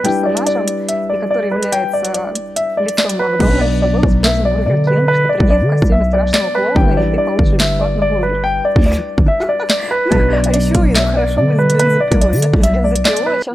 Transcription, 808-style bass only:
\new Staff \with { instrumentName = "808-style bass" } { \clef bass \time 4/4 \key b \minor \tempo 4 = 143 r1 | r1 | b,,4. b,,4. d4~ | d8 r16 b,,8 d8 b,,4~ b,,16 r4 |
g,,8 a,,8 r8 g,,2~ g,,8~ | g,,8 r16 d,8 r8 g,,16 r2 | b,,4. b,,4. d4~ | d8 r16 b,,8 d8 b,,4~ b,,16 r4 | }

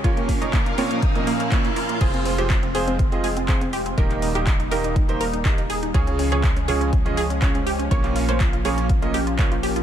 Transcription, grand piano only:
\new Staff \with { instrumentName = "Grand piano" } { \time 4/4 \key f \minor \tempo 4 = 122 <bes, des' f' bes' des''>8. <bes, des' f' bes' des''>16 r8 <bes, des' f' bes' des''>8 r16 <bes, des' f' bes' ees''>16 r8 <bes, des' f' bes' des''>16 r8. | <f c' f' aes' c''>8. <f c' f' aes' c''>16 r8 <f c' f' aes' c''>8 r16 <f c' f' aes' ees''>16 r8 <f c' f' aes' c''>16 r8. | <ees bes ees' g' bes'>8. <ees bes ees' g' bes'>16 r8 <ees bes ees' g' bes'>8 r16 <ees bes ees' g' c''>16 r8 <ees bes ees' g' bes'>16 r8. | <des des' f' aes' des''>8. <des des' f' aes' des''>16 r8 <des des' f' aes' des''>8 r16 <des des' f' aes' ees''>16 r8 <des des' f' aes' des''>16 r8. |
<bes, des' f' bes' des''>8. <bes, des' f' bes' des''>16 r8 <bes, des' f' bes' des''>8 r16 <bes, des' f' bes' ees''>16 r8 <bes, des' f' bes' des''>16 r8. | }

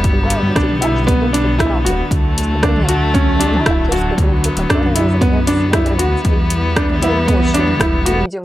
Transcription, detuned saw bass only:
\new Staff \with { instrumentName = "Detuned saw bass" } { \clef bass \time 4/4 \key b \minor \tempo 4 = 116 g,,8 r16 g,16 b,,2~ b,,8 d,,16 r16 | d,2~ d,8. r16 d,,8. r16 | d,8 r16 d,,16 fis,2~ fis,8 d,16 r16 | e,2~ e,8. r16 e,,4 | }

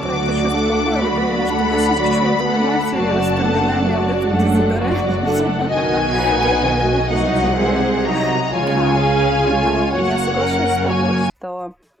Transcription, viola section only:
\new Staff \with { instrumentName = "Viola section" } { \time 6/8 \key d \major \tempo 4. = 43 <fis fis'>8 <a d'>8 <fis fis'>8 <a d'>8 <fis fis'>8 <a d'>8 | <fis fis'>8 <a d'>8 <fis fis'>8 <a d'>8 <fis fis'>8 <a d'>8 | \key fis \major <dis fis'>8 <fis dis'>8 <dis fis'>8 <fis dis'>8 <gis bis>8 <fis dis'>8 | <gis eis'>8 <cis' gis'>8 <gis eis'>8 <ais fis'>8 <cis' ais'>8 <ais fis'>8 | }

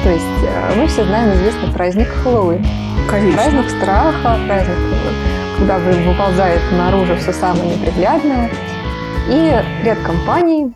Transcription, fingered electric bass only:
\new Staff \with { instrumentName = "Fingered electric bass" } { \clef bass \time 4/4 \key a \lydian \tempo 4 = 92 fis,8 gis,,8 cis,4 dis,8 r8 cis,8 gis,,8 | gis,,8 cis,8 gis,,4 cis,4 gis,,8 cis,8 | fis,8 gis,,8 cis,4 b,,4 dis,8 gis,,8 | a,,8 r8 fis,8 r16 a,,8. fis,,8. cis,8 r16 | }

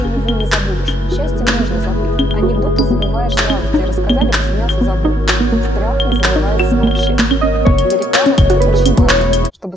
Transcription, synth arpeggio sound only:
\new Staff \with { instrumentName = "Synth arpeggio sound" } { \time 4/4 \key fis \dorian \tempo 4 = 126 gis'16 cis'16 b16 r4 cis'16 r16 fis'16 r16 gis'16 cis'16 b16 r8 | r8 cis'16 r16 fis'16 r16 gis'16 cis'16 b16 r4 cis'16 r16 dis'16 | r16 fis'16 b16 ais16 r4 b16 r16 dis'16 r16 fis'16 b16 ais16 r16 | r8. b16 r16 dis'16 r16 fis'16 b16 ais16 r8 ais16 cis'16 cis'16 r16 |
b16 r4 cis'16 r16 fis'16 r16 gis'16 cis'16 b16 r4 | }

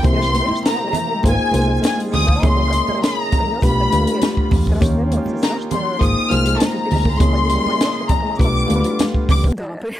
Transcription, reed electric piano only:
\new Staff \with { instrumentName = "Reed electric piano" } { \time 4/4 \key aes \major \tempo 4 = 100 <bes c' e' g' c''>4 r4 <bes ees' f' aes' c''>8 <bes ees' f' aes' c''>4 r8 | <bes des' fes' aes' des''>4 r4 <a d' f' g' b'>8 <a d' f' g' b'>4 r8 | <bes des' ees' g' des''>4 r4 <bes ees' f' aes' c''>8 <bes ees' f' aes' c''>4 r8 | <bes des' fes' aes' des''>4 r4 <a d' f' g' b'>8 <a d' f' g' a' b'>4 r8 | }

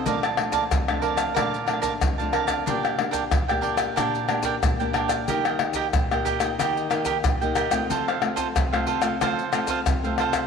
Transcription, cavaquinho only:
\new Staff \with { instrumentName = "Cavaquinho" } { \time 4/4 \key bes \major \tempo 4 = 92 <bes' d'' f'' a''>16 <d'' f'' a''>8 <bes' d'' f'' a''>16 r16 <d'' f'' a''>16 <bes' d'' f'' a''>16 <d'' f'' a''>16 <bes' d'' f'' a''>8 <bes' d'' f'' a''>16 <bes' d'' f'' a''>16 r16 <d'' f'' a''>16 <bes' d'' f'' a''>16 <d'' f'' a''>16 | <d' bes' d'' g''>16 <bes' d'' g''>8 <d' bes' d'' g''>16 r16 <bes' d'' g''>16 <d' bes' d'' g''>16 <bes' d'' g''>16 <d' bes' d'' g''>8 <d' bes' d'' g''>16 <d' bes' d'' g''>16 r16 <bes' d'' g''>16 <d' bes' d'' g''>16 <bes' d'' g''>16 | <g' bes' ees'' g''>16 <bes' ees'' g''>8 <g' bes' ees'' g''>16 r16 <bes' ees'' g''>16 <g' bes' ees'' g''>16 <bes' ees'' g''>16 <g' bes' ees'' g''>8 <g' bes' ees'' g''>16 <g' bes' ees'' g''>16 r16 <bes' ees'' g''>16 <g' bes' ees'' g''>16 <bes' ees'' g''>16 | <f' a' c'' f''>16 <a' c'' f''>8 <f' a' c'' f''>16 r16 <a' c'' f''>16 <f' a' c'' f''>16 <a' c'' f''>16 <f' a' c'' f''>8 <f' a' c'' f''>16 <f' a' c'' f''>16 r16 <a' c'' f''>16 <f' a' c'' f''>16 <a' c'' f''>16 | }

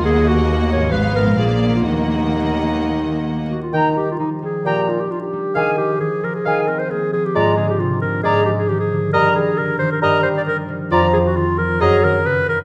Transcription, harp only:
\new Staff \with { instrumentName = "Harp" } { \clef bass \time 4/4 \key ees \minor \tempo 4 = 134 << { <ees ges ees' bes'>2 <aes, f f' ces''>4 <bes, f d' bes'>4 | <ees ges ees' bes'>1~ | \key ees \major <ees ges ees' bes'>1 | r1 |
r1 | r1 | \key ees \minor r1 | } \\ { r1 | r1 | ees8 g8 f8 g8 ees8 ees'8 d'8 g8 | ees8 f8 ees8 f8 ees8 c'8 bes8 f8 |
aes,8 d8 c8 d8 aes,8 f8 ees8 d8 | g,8 ees8 d8 ees8 g,8 g8 f8 ees8 | f,8 f8 ees8 f8 ges,8 ees8 des8 ees8 | } >> }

